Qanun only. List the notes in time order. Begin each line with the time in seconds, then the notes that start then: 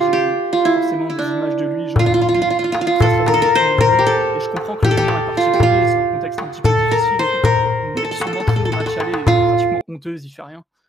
Already playing: F4 G4 A4
0.13 G4
0.53 F4
0.65 E4
1.10 E4
1.19 D4
1.99 F4
2.06 F4
2.14 F4
2.21 F4
2.29 F4
2.34 F4
2.42 F4
2.50 F4
2.59 F4
2.64 F4
2.72 F4
2.81 F4
2.87 F4
3.02 A4
3.28 A#4
3.34 A4
3.42 A#4
3.55 C5
3.81 A#4
3.99 G4
4.07 A4
4.84 G4
4.91 A4
4.97 G4
5.37 F4
5.54 G4
5.63 F4
6.65 A4
6.91 A#4
7.19 C5
7.45 A#4
7.97 A4
8.05 A4
8.11 A4
8.20 A4
8.27 A4
8.33 A4
8.40 A4
8.49 A4
8.56 A4
8.65 A4
8.72 A4
8.80 A4
8.86 A4
9.28 F4